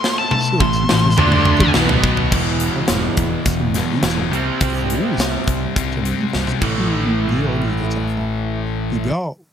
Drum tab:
CC |----------------|x---------------|--------------x-|----------------|
HH |----------------|--x-x-x-x-x-x-x-|x-x-x-x-x-x-----|----------------|
SD |o-----o-----o---|----o-----o-o---|----o-------o---|----------------|
T1 |--o-------------|----------------|-------------o--|----------------|
T2 |--------ooo-----|----------------|----------------|----------------|
FT |-------------o-o|----------------|----------------|----------------|
BD |----o------o--o-|o-----o-o-------|o-----o-o-----o-|----------------|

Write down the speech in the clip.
设计它是更多的哈，它可能是某一种服务型的这么一个工作。嗯嗯，你有你的甲方，你不要